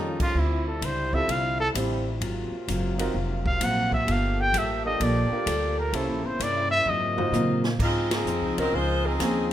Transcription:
Already playing: F2 C#3 D#3 F3 G3 C#4 D#4 F4 G4 A4
0.20 F4, kick, crash
0.35 D2 C3 D3 G3 C4 E4 F4, kick
0.39 E4
0.68 A4
0.82 C#2 D3 G3 C4 F4 C5, kick, hi-hat pedal, ride
1.13 C4 E4 F4 G4 A4 E5, kick
1.28 C2 D3 G3 C4 F4 F5, kick, ride
1.60 A4
1.74 A1 D3 G3 C4 E4 F4 G4 C5, kick, hi-hat pedal, ride
2.21 G#1 G#2 C3 F#3 A#3 C4 F4, kick, ride
2.51 muted upright bass stroke
2.68 F#1 G#2 F#3 C4 F4, kick, hi-hat pedal, ride
2.98 C4 D#4 F4 F#4 A#4, ride
3.14 F1 G#2 F#3 C4 F4, kick
3.46 F5, kick
3.61 A#1 G#2 F#3 C4 F4 F#5, kick, hi-hat pedal, ride
3.92 E5, kick
4.06 G1 F3 G3 A#3 F4 G4 A4, kick, ride
4.12 F5
4.40 G5
4.53 A1 G3 A#3 F4 A4, kick, hi-hat pedal, ride
4.58 E5
4.85 A#3 D4 F4 G4 A4 D#5
5.00 A#1 G3 A#3 F4 A4 D5, kick, ride
5.31 A#3 D4 F4 G4 A#4, muted upright bass stroke
5.46 D2 G3 A#3 F4 A4, kick, hi-hat pedal, ride
5.79 A#4
5.93 C2 C3 C#3 A#3 C4 C#4 E4 G4 A4 C5, kick, ride
6.08 A#1
6.24 G1 C5
6.39 G2 C3 A#3 C#4 E4 D5, kick, hi-hat pedal, ride
6.71 E5
6.86 G#2 C3 F#3 A#3 C4 F4 D#5, floor tom
7.17 A#3 D#4 F4 F#4 C5, floor tom
7.32 G#2 A#2 F#3 C4 F4, hi-hat pedal, mid tom
7.64 snare
7.79 G#2 C#3 F3 G#3 C4 D#4 F4, kick, crash
8.11 F3 C4 D#4 G#4, snare, ride
8.25 F2 C#3 F3 C4 D#4, hi-hat pedal
8.41 C#2
8.57 C2 F#3 C4 C#4 D#4 F4 G#4 A#4 C5, ride
8.73 C#2 C#3 F3 G#3 C4 D#4 F4 C5, kick
9.05 F3 C4 D#4 G#4
9.19 D#2 C#3 F3 C4 C#4 D#4 F4 G#4 C5, kick, snare, hi-hat pedal, ride

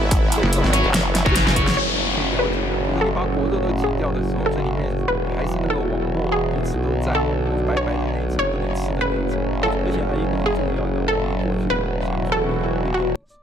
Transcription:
Already playing: G#1 F#3 B3 E4
0.11 kick, closed hi-hat
0.32 closed hi-hat
0.43 F#1
0.53 closed hi-hat
0.64 G#1, snare
0.73 C#4 F#4 C#5, closed hi-hat
0.84 F#1
0.94 snare, closed hi-hat
1.15 snare, closed hi-hat
1.26 F#1 C#4 F#4 C#5, kick
1.36 snare, closed hi-hat
1.47 F#1, snare
1.56 C#4 F#4 C#5, kick, closed hi-hat
1.67 snare
1.77 F#1 A2 C#3 F#3 C#4 F#4 C#5, downlifter
2.39 B4
3.01 A4
3.84 G#4
4.46 A4
5.08 E1 B2 E3 F#3 E4 B4
5.70 A4
6.32 G#4
6.73 B1 D3 F#3 D4
7.15 A4
7.77 C#5
8.39 F#1 A2 C#3 C#4 C#5
9.01 B4
9.63 A4
10.46 G#4
11.08 A4
11.70 E1 B2 E3 E4 F#4 B4
12.32 A4
12.94 F#4

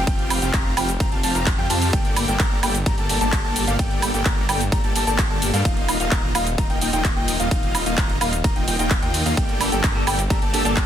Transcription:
0.07 F1 F4 G4 G5, kick, closed hi-hat, ride, cabasa
0.19 closed hi-hat
0.30 open hi-hat, cabasa, high woodblock
0.42 F1 C4 F4 G4 F5 G5, closed hi-hat, cabasa
0.53 F1 C4 F4 A#5, kick, clap, closed hi-hat, ride, cabasa
0.77 F1 C4 F4 G4 F5 G5, open hi-hat, cabasa, high woodblock
0.89 closed hi-hat, cabasa
1.00 F1 C4 F4 G4 F5 A#5, kick, closed hi-hat, ride, cabasa
1.12 F1 C4 F4 G4 F5 A5, closed hi-hat
1.23 F1 C4 F4 G4 F5 A5, open hi-hat, cabasa
1.35 F1 C4 F4 G4 F5 A#5, closed hi-hat, cabasa
1.46 kick, clap, closed hi-hat, ride, cabasa
1.58 F2 C4 F4 G4 F5 G5
1.70 F2 C4 F4 G4 F5 A5, open hi-hat, cabasa
1.82 open hi-hat, cabasa
1.93 G1 A#3 A4 G5, kick, closed hi-hat, ride, cabasa
2.05 closed hi-hat
2.16 open hi-hat, cabasa, high woodblock
2.28 G1 A#3 G4 A4 D5 G5, closed hi-hat, cabasa
2.39 G1 A#3 G4 A#5, kick, clap, closed hi-hat, ride, cabasa
2.63 G1 A#3 G4 A4 D5 G5, open hi-hat, cabasa, high woodblock
2.75 closed hi-hat, cabasa
2.86 G1 A#3 G4 A4 D5 A#5, kick, closed hi-hat, ride, cabasa
2.98 G1 A#3 G4 A4 D5 A5, closed hi-hat
3.09 G1 A#3 G4 A4 D5 A5, open hi-hat, cabasa
3.21 G1 A#3 G4 A4 D5 A5, closed hi-hat, cabasa
3.32 kick, clap, closed hi-hat, ride, cabasa
3.44 G1 A#3 G4 A4 D5 A5
3.56 open hi-hat, cabasa
3.67 G1 A#3 G4 A4 D5 F5, closed hi-hat, cabasa
3.79 G1 G5, kick, closed hi-hat, ride, cabasa
3.91 closed hi-hat
4.02 open hi-hat, cabasa, high woodblock
4.14 G1 A#3 G4 A4 D5 G5, closed hi-hat, cabasa
4.25 G1 D5 A#5, kick, clap, closed hi-hat, ride, cabasa
4.49 G1 A#3 G4 A4 D5 G5, open hi-hat, cabasa, high woodblock
4.61 closed hi-hat, cabasa
4.72 G1 A#3 G4 A4 D5 A#5, kick, closed hi-hat, ride, cabasa
4.84 G1 A#3 G4 A4 D5 A5, closed hi-hat
4.95 G1 A#3 G4 A4 D5 A5, open hi-hat, cabasa
5.07 G1 A#3 G4 A4 D5 A5, closed hi-hat, cabasa
5.18 kick, clap, closed hi-hat, ride, cabasa
5.30 G1 A#3 G4 A4 D5 A5
5.42 open hi-hat, cabasa
5.54 G2 A#3 G4 A4 D5 F5, open hi-hat, cabasa
5.65 D#1 D#4 F4 F5, kick, closed hi-hat, ride, cabasa
5.77 closed hi-hat
5.88 open hi-hat, cabasa, high woodblock
6.00 D#1 A#3 D#4 F4 D#5 F5, closed hi-hat, cabasa
6.11 D#1 A#3 F4 A#5, kick, clap, closed hi-hat, ride, cabasa
6.35 D#1 A#3 D#4 F4 D#5 F5, open hi-hat, cabasa, high woodblock
6.47 closed hi-hat, cabasa
6.58 D#1 A#3 D#4 F4 D#5 A#5, kick, closed hi-hat, ride, cabasa
6.70 D#1 A#3 D#4 F4 D#5 G5, closed hi-hat
6.81 D#1 A#3 D#4 F4 D#5 G5, open hi-hat, cabasa
6.93 D#1 A#3 D#4 F4 D#5 G5, closed hi-hat, cabasa
7.04 kick, clap, closed hi-hat, ride, cabasa
7.16 D#1 A#3 D#4 F4 D#5 G5
7.28 open hi-hat, cabasa
7.40 D#1 A#3 D#4 F4 D#5 F5, closed hi-hat, cabasa
7.51 D#1, kick, closed hi-hat, ride, cabasa
7.63 closed hi-hat
7.75 open hi-hat, cabasa, high woodblock
7.86 D#1 A#3 D#4 F4 D#5 F5, closed hi-hat, cabasa
7.98 D#1 A#5, kick, clap, closed hi-hat, ride, cabasa
8.09 closed hi-hat
8.21 D#1 A#3 D#4 F4 D#5 F5, open hi-hat, cabasa, high woodblock
8.33 closed hi-hat, cabasa
8.44 D#1 A#3 D#4 F4 D#5 A#5, kick, closed hi-hat, ride, cabasa
8.56 D#1 A#3 D#4 F4 D#5 G5, closed hi-hat
8.68 D#1 A#3 D#4 F4 D#5 G5, open hi-hat, cabasa
8.79 D#1 A#3 D#4 F4 D#5 G5, closed hi-hat, cabasa
8.91 kick, clap, closed hi-hat, ride, cabasa
9.02 D#2 A#3 D#4 F4 D#5 G5, closed hi-hat
9.14 open hi-hat, cabasa
9.26 D#2 A#3 D#4 F4 D#5 F5, open hi-hat, cabasa
9.37 G1 A#3 G4 D5 G5, kick, closed hi-hat, ride, cabasa
9.49 closed hi-hat
9.60 A#3 D4 G4 A4, open hi-hat, cabasa, high woodblock
9.72 G1 A#3 G4 A4 D5 G5, closed hi-hat, cabasa
9.84 G1, kick, clap, closed hi-hat, ride, cabasa
9.95 A#3 D4 G4 A4
10.07 G1 A#3 G4 A4 D5 G5, open hi-hat, cabasa, high woodblock
10.19 closed hi-hat, cabasa
10.30 G1 A#3 D4 G4 A4 D5 A#5, kick, closed hi-hat, ride, cabasa
10.42 G1 A#3 G4 A4 D5 A5, closed hi-hat
10.53 G1 A#3 D4 G4 A4 D5 A5, open hi-hat, cabasa
10.65 G1 A#3 D4 G4 A4 D5 A5, closed hi-hat, cabasa
10.77 kick, clap, closed hi-hat, ride, cabasa

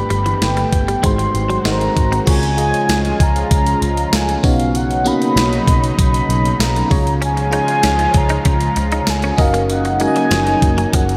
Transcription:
Already playing: G2 D3 A3 B3 D4 G4 B4 B5
0.10 G1 G3, closed hi-hat
0.26 E3, closed hi-hat
0.42 G1 G5, snare, closed hi-hat
0.57 G3, closed hi-hat
0.72 G1, muted clean electric guitar stroke, kick, closed hi-hat
0.88 G3, closed hi-hat
1.02 G#1 G#2 D#3 G#3 C4 D#4 F#4 C5 C6, kick, closed hi-hat
1.18 muted clean electric guitar stroke, closed hi-hat
1.34 G#1, closed hi-hat
1.50 F#3, closed hi-hat
1.64 G#1 G#3 D#4 F#4 A#4 A#5, snare, closed hi-hat
1.72 C5
1.81 muted clean electric guitar stroke, closed hi-hat
1.97 G#1, kick, closed hi-hat
2.12 C4, closed hi-hat
2.26 C#2 C#3 F3 G#3 F4 G#4 C#5 G#5, kick, closed hi-hat, crash
2.43 closed hi-hat
2.57 F4 G#4 D#5 G#5, closed hi-hat
2.74 closed hi-hat
2.89 C#2, snare, closed hi-hat, tambourine
3.05 closed hi-hat
3.20 C#2 A#5, kick, closed hi-hat
3.36 closed hi-hat
3.51 C#2, kick, closed hi-hat
3.66 closed hi-hat
3.82 C#2, closed hi-hat
3.97 closed hi-hat
4.13 C#2 G#5, snare, closed hi-hat, tambourine
4.29 closed hi-hat
4.43 B1 B2 C#3 F#3 B3 C#4 D#4 F#4 C#5 F5, kick, open hi-hat
4.60 closed hi-hat
4.75 F#5, closed hi-hat
4.91 closed hi-hat
5.04 A#3 B3 C#4 D#4 F#4 B5, closed hi-hat
5.22 closed hi-hat
5.36 B1, snare, closed hi-hat, tambourine
5.53 closed hi-hat
5.68 B1, kick, closed hi-hat
5.84 closed hi-hat
5.99 B1 B5, kick, closed hi-hat
6.14 closed hi-hat
6.29 B1, closed hi-hat
6.45 closed hi-hat
6.60 B1 A#5, snare, closed hi-hat, tambourine
6.76 closed hi-hat
6.90 C#2 C#3 F3 G#3 F4 G#4 C#5, kick, open hi-hat
7.07 closed hi-hat
7.22 C#4 G#5, closed hi-hat
7.37 muted clean electric guitar stroke, closed hi-hat
7.51 D#4 F4 G#4 C#5, closed hi-hat
7.55 G#5
7.68 closed hi-hat
7.83 C#2 C#4, snare, closed hi-hat, tambourine
7.99 muted clean electric guitar stroke, closed hi-hat
8.14 C#2 A#5, kick, closed hi-hat
8.29 D#4, closed hi-hat
8.45 C#2 C#4, kick, closed hi-hat
8.61 closed hi-hat
8.76 C#2, muted clean electric guitar stroke, closed hi-hat
8.92 D#4, closed hi-hat
9.07 C#2 G#5, snare, closed hi-hat, tambourine
9.22 C#4, closed hi-hat
9.37 F#1 C#3 F#3 A#3 C#4 D#4 F#4 A#4 D#5 F5, muted clean electric guitar stroke, kick, open hi-hat
9.54 A#3, closed hi-hat
9.70 F#5, closed hi-hat
9.85 muted clean electric guitar stroke, closed hi-hat
10.00 G#3 C#4 D#4 F#4 A#4 C#5 G#5, closed hi-hat
10.07 D#5
10.16 F#3, closed hi-hat
10.31 F#1 F3, snare, closed hi-hat, tambourine
10.47 muted clean electric guitar stroke, closed hi-hat
10.62 F#1, kick, closed hi-hat
10.78 F#3, closed hi-hat
10.93 F#1 F3 F#5, kick, closed hi-hat
11.09 closed hi-hat

